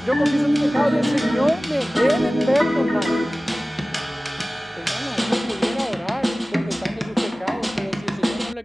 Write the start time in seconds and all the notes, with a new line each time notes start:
Already playing: F#2
0.12 D3 D4
0.25 A2, kick, hi-hat pedal, ride
0.55 ride
0.71 B2 D#4, kick
0.76 D#3 A3 B3
1.02 D3 D4, snare
1.17 F#2 A3 D#4, kick, hi-hat pedal, ride
1.21 D#3 B3
1.48 ride
1.63 E2, kick, ride
1.79 snare
1.95 D#3 G#3 B3 D#4, snare
2.09 A2, kick, hi-hat pedal, ride
2.41 ride
2.55 G#2, kick, ride
2.60 E3 G#3 B3 E4
2.88 D#3 G#3 B3 D#4
3.01 E2, kick, hi-hat pedal, ride
3.05 E3 G#3 B3 E4
3.33 ride
3.48 D#2, kick, snare, ride
3.79 kick
3.93 C#2, kick, hi-hat pedal, ride
4.25 ride
4.40 G#1, kick, ride
4.86 C2, kick, hi-hat pedal, ride
5.18 snare, ride
5.32 C#2, snare
5.48 snare
5.62 snare
5.78 snare, hi-hat pedal
5.93 kick
6.09 kick
6.23 snare
6.39 snare
6.54 high tom
6.70 snare, hi-hat pedal
6.85 kick
7.01 kick
7.17 snare
7.32 floor tom
7.47 floor tom
7.62 snare, hi-hat pedal
7.78 kick
7.93 kick
8.08 kick
8.23 snare
8.39 snare